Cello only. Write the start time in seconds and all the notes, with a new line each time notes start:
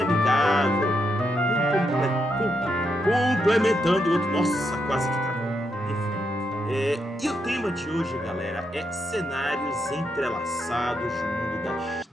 0.09 A2
0.46 G2
0.83 G#2
1.19 B2
1.56 D3
1.91 C3
2.30 C2
2.66 F2
3.03 G#2
3.40 G2
3.78 D#2
4.15 G2
4.54 D2
4.94 C3
5.34 A#2
5.73 G#2
6.12 G2
6.52 G#2
6.90 A#2
7.28 F2
9.48 E2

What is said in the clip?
amigável, um comple com, complementando o outro. Nossa, quase que travou. Enfim. É, e o tema de hoje, galera, é cenários entrelaçados de mundo das